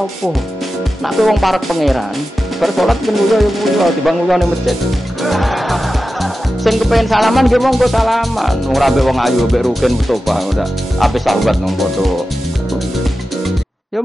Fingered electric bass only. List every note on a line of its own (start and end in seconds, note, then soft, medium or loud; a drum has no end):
4.42 4.73 B1 loud
4.81 5.11 B1 loud
5.32 5.45 F#2 medium
5.43 5.60 B2 medium
5.69 5.78 B1 medium
5.83 5.90 B1 medium
6.20 6.28 F#2 loud
6.45 6.76 B1 loud
6.84 7.14 B1 loud
7.21 muted fingered electric bass stroke soft
7.35 7.48 F#2 medium
7.46 7.63 B2 medium
7.72 7.81 B1 loud
7.86 7.93 B1 medium
8.23 8.32 F#1 loud
8.48 8.79 F#1 loud
8.88 9.18 F#1 loud
9.39 9.52 C#2 medium
9.50 9.66 F#2 medium
9.76 9.84 F#1 medium
9.90 9.97 F#1 medium
10.27 10.35 E2 loud
10.52 10.83 F#1 loud
10.91 11.21 F#1 loud
11.29 muted fingered electric bass stroke soft
11.42 11.54 C#2 medium
11.54 11.93 F#2 medium
11.93 12.00 A#1 medium
12.31 12.39 C#2 loud
12.44 12.51 E2 medium
12.56 12.86 B1 loud
12.95 13.25 B1 loud
13.45 13.59 F#2 medium
13.57 13.63 B2 loud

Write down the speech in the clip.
apa? Nak kowe wong parek pangeran, bar salat ben nguyo ya nguyo, timbang nguyo ning masjid. Sing kepengen salaman nggih monggo salaman. Ora mbek wong ayu mbek Rugen Mustofa ora ape sahabat nang padha. Ya